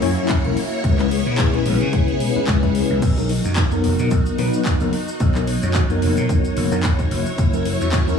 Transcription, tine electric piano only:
0.02 F#3 C#4 E4 C#5
0.44 F#3 C#4 E4 A#4
0.99 G#3 C#4 E4 B4
1.53 G#3 C#4 E4 B4
2.35 G#3 C#4 E4 B4
2.63 G#3 C#4 E4 B4
3.17 F#3 B3 D#4 A#4
3.71 F#3 B3 D#4 A#4
4.38 F#3 B3 D#4 B4
4.81 F#3 B3 D#4 A#4
5.35 F#3 B3 D#4 A#4
5.89 F#3 B3 D#4 A#4
6.71 F#3 B3 D#4 A#4
7.53 F#3 C#4 E4 A#4
8.07 F#3 C#4 E4 A#4

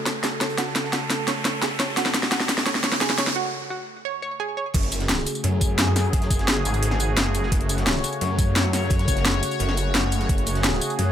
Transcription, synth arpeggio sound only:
0.06 C#5
0.24 G#4
0.41 C#5
0.58 F#4
0.93 F#4
1.28 C#5
1.45 C#5
1.62 G#4
1.80 C#5
1.97 F#4
2.32 F#4
2.66 C#5
2.84 C#5
3.01 G#4
3.18 C#5
3.36 F#4
3.70 F#4
4.05 C#5
4.22 C#5
4.40 G#4
4.57 C#5

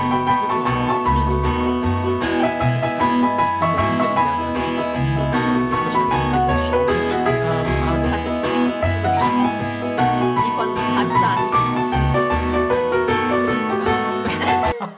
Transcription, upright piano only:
0.11 G5 B5
0.27 G5 B5
0.49 A5 C#6
0.65 A5 C#6
0.89 A5 C#6
1.06 B5
2.40 E5 G5
2.44 G#5
2.60 E5 G#5
2.83 E5 G#5
3.00 G#5 B5
3.22 G#5 B5
3.38 G#5 B5
3.62 E5 C#6
3.78 E5 C#6
4.00 E5 C#6
4.16 G#5 B5
5.72 C#6
5.95 B5
6.11 G#5
6.33 F#5
6.49 C#5
6.73 B4
6.88 G#4
7.11 F#4
7.25 E4 G#4
8.82 E5
9.04 F#5
9.17 A#5
9.21 B5
9.39 G5
9.44 G#5
9.98 F#5
10.21 G#5
10.36 B5
11.10 A#5
11.15 B5
11.37 A5
11.52 D6
11.76 A5
11.92 G5
12.14 D5
12.30 A5
12.54 D5
12.70 B4
12.92 A#4
13.08 A4
13.31 D5
13.48 A4
13.70 G4
13.86 F#4 A4
14.43 F#5 G#5
14.48 A5
14.63 E5 A5

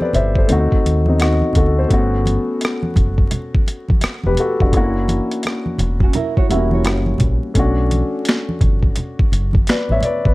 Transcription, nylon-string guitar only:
6.03 C#4 F#4
6.15 E4 A#4
6.37 F#4 C#5
6.50 E4 A#4
6.73 F#4 C#5

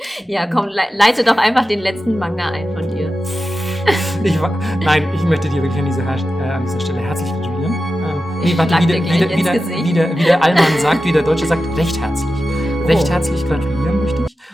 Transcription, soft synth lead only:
0.60 A4
2.63 B4
2.72 A4
2.82 G#4
2.91 A4
3.01 C#5
5.43 F#4
7.80 A4
8.38 B4
10.14 G#4
12.49 B4

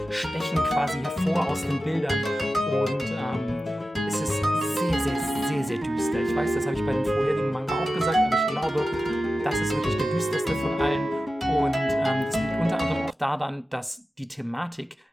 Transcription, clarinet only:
3.95 D#4
4.91 C#4
5.69 F4
5.82 D#4
6.13 F4
6.76 D#4
7.07 G#4
7.68 F#4
8.61 F4
9.53 D#4
9.85 F#4
10.45 E4
10.79 E4
11.27 C#4
11.41 C#4
12.36 C#4

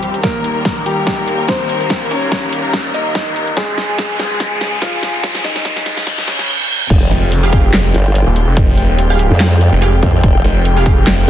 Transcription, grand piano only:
Already playing: G3 G4
0.24 A#3 A#4
0.86 G3 G4
1.48 C4 C5
2.11 C#4 C#5
2.94 D#4 D#5
3.57 G#3 G#4
4.19 G#3 G#4
4.82 F3 F4
5.44 D#3 D#4
6.28 C#3 C#4

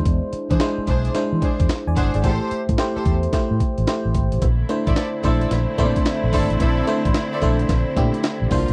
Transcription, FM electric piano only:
Already playing: G#3 D4 E4 C5
0.60 G#3 D4 E4 C5
1.15 G#3 D4 E4 C5
1.87 D5 G#5
1.97 C5 F#5
2.15 G#4 D5
2.24 A3 E4 G4 C5
2.78 A3 E4 G4 C5
3.33 A3 E4 G4 C5
3.87 A3 E4 G4 C5
4.69 A3 D4 E4 C5
5.24 A3 D4 E4 C5
5.78 A3 C4 E4 C5
5.85 D4
6.33 A3 D4 E4 C5
6.87 A3 D4 E4 C5
7.42 A3 D4 E4 C5
7.96 A3 D4 E4 G4
8.51 A#3 D4 E4 C5
8.58 F4

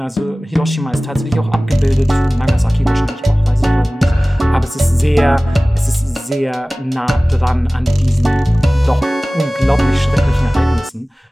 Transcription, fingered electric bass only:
1.72 F#1
2.49 A1
3.26 G#1
3.65 A1
4.02 F#1
4.42 D#1
4.80 E1
5.56 G#1
7.09 E1
7.87 F#1
8.47 A1
8.64 C#2
9.62 B1
9.80 F#1
10.17 F#1
10.56 D#1

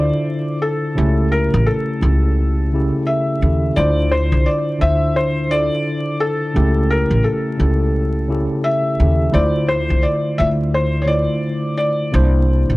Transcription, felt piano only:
Already playing: D5
0.62 A4
1.32 A#4
1.66 A4
3.06 E5
3.76 D5
4.12 C5
4.46 D5
4.81 E5
5.16 C5
5.51 D5
6.20 A4
6.90 A#4
7.24 A4
8.64 E5
9.34 D5
9.68 C5
10.03 D5
10.38 E5
10.74 C5
11.02 C#5
11.08 D5
11.77 D5

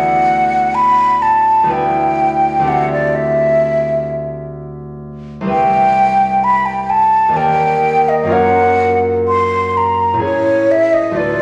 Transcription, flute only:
Already playing: F#5
0.75 B5
1.22 A5
1.71 G5
2.68 F#5
2.92 D5
3.15 E5
5.49 G5
6.44 B5
6.66 G5
6.90 A5
7.37 G5
8.09 D#5
8.33 F#5
9.28 C6
9.77 A#5
10.24 C#5
10.71 E5
10.93 D#5
11.17 D5

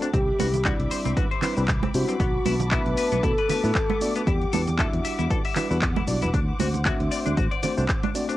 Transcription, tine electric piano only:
0.01 A3 C4 D4 F#4 C5
0.39 G3 C4 D4 E4 B4
0.64 G3 C4 D4 E4 D5
1.16 G3 C4 D4 E4 B4
1.42 G3 C4 D4 E4 B4
1.57 G3 C4 D4 E4 B4
1.94 G3 C4 D4 E4 C5
2.09 G3 C4 D4 E4 B4
2.45 A3 B3 D4 F#4 B4
2.72 A3 B3 D4 F#4 E5
3.24 A3 B3 D4 F#4 B4
3.49 A3 B3 D4 F#4 B4
3.63 A3 B3 D4 F#4 B4
4.01 A3 B3 D4 F#4 D5
4.15 A3 B3 D4 F#4 B4
4.53 G3 D4 E4 F#4 B4
4.78 G3 D4 E4 F#4 E5
5.30 G3 D4 E4 F#4 B4
5.56 G3 D4 E4 F#4 B4
5.70 G3 D4 E4 F#4 B4
6.07 G3 D4 E4 F#4 D5
6.22 G3 D4 E4 F#4 B4
6.59 A3 C4 D4 F#4 C5
6.85 A3 C4 D4 F#4 E5
7.37 A3 C4 D4 F#4 C5
7.63 A3 C4 D4 F#4 C5
7.77 A3 C4 D4 F#4 C5
8.14 A3 C4 D4 F#4 D5
8.29 A3 C4 D4 F#4 C5

